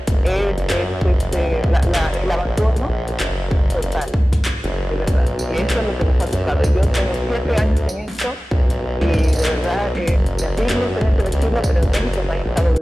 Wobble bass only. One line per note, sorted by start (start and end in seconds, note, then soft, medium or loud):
0.07 0.55 F#1 medium
0.57 0.68 F#1 loud
0.70 0.99 F#2 loud
1.01 1.31 F#1 medium
1.32 1.48 C#2 medium
1.51 1.80 A#1 loud
1.83 2.42 F#1 medium
2.45 2.87 A#1 medium
2.89 3.18 A#1 medium
3.20 3.81 F#1 medium
3.83 3.98 F#1 medium
4.64 5.06 F#1 loud
5.07 5.55 B1 loud
5.58 5.68 B1 loud
5.70 5.99 B1 loud
6.01 6.31 B1 loud
6.32 6.48 F#2 loud
6.51 6.80 D2 loud
6.83 7.42 B1 medium
7.45 7.87 D2 medium
8.51 8.98 B1 loud
9.01 9.30 D2 medium
9.32 9.92 B1 medium
10.08 10.55 F#1 medium
10.58 10.68 F#1 loud
10.70 10.99 F#2 medium
11.01 11.30 F#1 loud
11.32 11.48 C#2 loud
11.51 11.79 A#1 loud
11.83 12.42 F#1 loud
12.45 12.78 A#1 loud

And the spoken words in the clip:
Es, este, la, el abandono total, de verdad. Y eso es lo que nos ha tocado. Yo tengo siete años en esto y de verdad es terrible tener que decirlo, pero en México no hay Estado de